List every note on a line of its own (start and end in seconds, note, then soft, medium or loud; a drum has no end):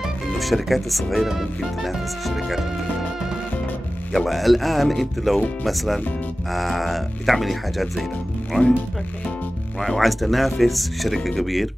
0.04 0.55 C2 loud
0.04 0.12 D5 loud
0.04 bombo low medium
0.04 bombo rim medium
0.04 cowbell loud
0.04 low conga medium
0.04 long guiro medium
0.21 0.50 C5 medium
0.36 0.58 C4 medium
0.36 0.58 E4 medium
0.36 0.58 G4 medium
0.36 bombo rim medium
0.36 high conga medium
0.36 short guiro medium
0.52 bombo rim medium
0.52 short guiro medium
0.67 0.81 G2 loud
0.67 bombo rim medium
0.67 cowbell medium
0.67 low conga loud
0.67 long guiro medium
0.98 1.24 G2 loud
0.98 1.21 C4 medium
0.98 1.21 E4 medium
0.98 1.21 G4 medium
0.98 bombo low medium
0.98 bombo rim medium
0.98 high conga medium
0.98 low timbale medium
0.98 short guiro medium
1.15 1.44 E4 loud
1.15 bombo rim medium
1.15 short guiro medium
1.31 1.81 F2 loud
1.31 bombo low medium
1.31 bombo rim medium
1.31 cowbell loud
1.31 long guiro medium
1.62 1.84 C4 medium
1.62 1.70 F4 medium
1.62 1.85 F4 medium
1.62 1.85 A4 medium
1.62 bombo rim medium
1.62 high conga medium
1.62 short guiro medium
1.78 1.85 A4 loud
1.78 bombo rim medium
1.78 short guiro medium
1.94 2.07 C2 loud
1.94 3.48 F4 medium
1.94 bombo rim medium
1.94 cowbell medium
1.94 low conga medium
1.94 long guiro medium
2.25 2.51 C2 medium
2.25 2.48 C4 medium
2.25 2.48 F4 medium
2.25 2.48 A4 medium
2.25 bombo low medium
2.25 bombo rim medium
2.25 high conga medium
2.25 short guiro medium
2.41 bombo rim medium
2.41 short guiro medium
2.58 3.08 F2 loud
2.58 bombo low medium
2.58 bombo rim medium
2.58 cowbell loud
2.58 high timbale loud
2.58 long guiro medium
2.79 high timbale loud
2.89 3.11 C4 medium
2.89 3.11 F4 medium
2.89 3.12 A4 medium
2.89 bombo rim medium
2.89 high conga medium
2.89 high timbale loud
2.89 short guiro medium
3.00 high timbale medium
3.05 bombo rim medium
3.05 short guiro medium
3.20 3.34 C2 loud
3.20 bombo rim medium
3.20 cowbell medium
3.20 low conga medium
3.20 low timbale medium
3.20 long guiro medium
3.32 low timbale medium
3.36 high conga medium
3.42 low timbale medium
3.52 3.78 C2 loud
3.52 3.74 C4 medium
3.52 3.75 F4 medium
3.52 3.75 C5 loud
3.52 bombo low medium
3.52 bombo rim medium
3.52 high conga medium
3.52 short guiro medium
3.63 low timbale medium
3.68 bombo rim medium
3.68 short guiro medium
3.73 low timbale medium
3.84 4.22 F2 medium
3.84 bombo low medium
3.84 high conga soft
3.84 long guiro medium
4.15 4.38 C4 medium
4.15 4.38 F4 medium
4.15 4.38 A4 medium
4.15 bombo rim medium
4.15 high conga medium
4.15 short guiro medium
4.32 4.44 F2 medium
4.32 short guiro medium
4.47 4.73 A2 medium
4.47 bombo low medium
4.47 high conga soft
4.47 long guiro medium
4.64 bombo rim medium
4.79 5.05 A2 medium
4.79 5.01 C4 medium
4.79 5.02 F4 medium
4.79 5.02 A4 medium
4.79 bombo rim medium
4.79 high conga medium
4.79 short guiro medium
4.95 short guiro medium
5.11 5.49 C2 medium
5.11 bombo low medium
5.11 high conga soft
5.11 long guiro medium
5.42 5.65 C4 medium
5.42 5.65 E4 medium
5.42 5.65 G4 medium
5.42 bombo rim medium
5.42 high conga medium
5.42 short guiro medium
5.59 5.72 C2 medium
5.59 short guiro medium
5.74 6.00 E2 medium
5.74 bombo low medium
5.74 high conga soft
5.74 long guiro medium
6.06 6.32 E2 medium
6.06 6.29 C4 medium
6.06 6.29 E4 medium
6.06 6.29 G4 medium
6.06 bombo low medium
6.06 bombo rim medium
6.06 high conga medium
6.06 short guiro medium
6.22 short guiro medium
6.38 6.76 F2 medium
6.38 bombo low medium
6.38 high conga soft
6.38 long guiro medium
6.69 6.92 C4 medium
6.69 6.92 F4 medium
6.69 6.93 A4 medium
6.69 bombo rim medium
6.69 high conga medium
6.69 short guiro medium
6.86 6.98 F2 medium
6.86 high conga medium
6.86 short guiro medium
7.02 7.27 A2 medium
7.02 bombo low medium
7.02 high conga soft
7.02 long guiro medium
7.33 7.59 A2 medium
7.33 7.56 C4 medium
7.33 7.56 F4 medium
7.33 7.56 A4 medium
7.33 bombo rim medium
7.33 high conga medium
7.33 short guiro medium
7.49 short guiro medium
7.65 8.04 F2 medium
7.65 bombo low medium
7.65 high conga soft
7.65 long guiro medium
7.97 8.20 C4 medium
7.97 8.20 F4 medium
7.97 8.20 A4 medium
7.97 bombo rim medium
7.97 high conga medium
7.97 short guiro medium
8.13 8.26 F2 medium
8.13 high conga medium
8.13 short guiro medium
8.29 8.54 A2 medium
8.29 bombo low medium
8.29 long guiro medium
8.34 high conga medium
8.55 low conga medium
8.60 8.86 A2 medium
8.60 8.83 C4 medium
8.60 8.83 F4 medium
8.60 8.84 A4 medium
8.60 bombo rim medium
8.60 short guiro medium
8.77 low conga medium
8.77 short guiro medium
8.87 low conga medium
8.93 9.31 F2 medium
8.93 bombo low medium
8.93 high conga soft
8.93 long guiro medium
9.25 9.47 C4 medium
9.25 9.47 F4 medium
9.25 9.47 A4 medium
9.25 bombo rim medium
9.25 high conga medium
9.25 short guiro medium
9.41 9.54 F2 medium
9.41 short guiro medium
9.56 9.82 A2 medium
9.56 bombo low medium
9.56 high conga soft
9.56 long guiro medium
9.88 10.13 A2 medium
9.88 10.11 C4 medium
9.88 10.11 F4 medium
9.88 10.11 A4 medium
9.88 bombo rim medium
9.88 high conga medium
9.88 short guiro medium
10.05 short guiro medium
10.20 10.58 C2 medium
10.20 bombo low medium
10.20 high conga soft
10.20 long guiro medium
10.51 10.74 C4 medium
10.51 10.74 E4 medium
10.51 10.74 G4 medium
10.51 bombo rim medium
10.51 high conga medium
10.51 short guiro medium
10.67 10.80 C2 medium
10.67 high conga medium
10.67 short guiro medium
10.83 11.09 E2 medium
10.83 bombo low medium
10.83 high conga soft
10.83 long guiro medium
10.99 bombo rim medium
10.99 high conga medium
11.15 11.41 E2 medium
11.15 11.37 C4 medium
11.15 11.37 E4 medium
11.15 11.38 A#4 medium
11.15 bombo rim medium
11.15 high conga medium
11.15 short guiro medium
11.31 short guiro medium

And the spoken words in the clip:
إنه الشركات الصغيره ممكن تنافس الشركات الكبيرة. يلا الآن أنت لو مثلا آه بتعملي حاجات زي ده? okay? وعايز تنافس شركة كبير